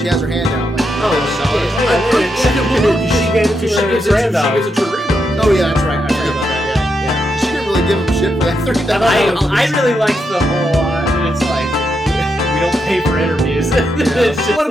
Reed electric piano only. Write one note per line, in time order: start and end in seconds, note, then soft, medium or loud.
0.11 1.08 B3 medium
0.11 1.08 C4 medium
0.11 1.08 E4 medium
0.11 1.08 G4 loud
2.44 2.69 B3 medium
2.44 2.69 C4 medium
2.44 2.69 E4 medium
2.44 2.69 G4 medium
2.77 3.74 B3 medium
2.77 3.74 C4 medium
2.77 3.74 E4 medium
2.77 3.74 A4 medium
5.09 5.34 B3 medium
5.09 5.34 C4 medium
5.09 5.34 E4 medium
5.09 5.35 G4 medium
5.42 6.39 A3 medium
5.42 6.39 C4 medium
5.42 6.39 E4 medium
5.42 6.39 F4 medium
7.75 8.00 A3 medium
7.75 8.00 C4 medium
7.75 8.00 E4 medium
7.75 8.00 F4 medium
8.08 9.04 A3 medium
8.08 9.04 C4 medium
8.08 9.04 E4 medium
8.08 9.05 F4 loud
10.41 10.65 A3 medium
10.41 10.65 C4 medium
10.41 10.66 E4 medium
10.41 10.66 F4 medium
10.74 11.70 A3 medium
10.74 11.70 C4 medium
10.74 11.70 E4 medium
10.74 11.70 F4 medium
13.06 13.31 A3 medium
13.06 13.31 C4 medium
13.06 13.31 E4 medium
13.06 13.31 F4 medium
13.39 14.35 B3 medium
13.39 14.35 C4 medium
13.39 14.35 E4 medium
13.39 14.36 G4 loud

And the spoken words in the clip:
she has her hand out, like the three Oh, thousand she dollars. Oh yeah, they Oh, did, she- well, no, 'cause she, she- gave it to her she gives it to, she gives it to her granddaughter. Oh yeah, that's right. I Yeah. forgot about that. Yeah, yeah. because she didn't really give him shit for that three thousand. dollars. I really liked the whole uh, that it's like we, we don't pay for interviews. Yeah. it's just What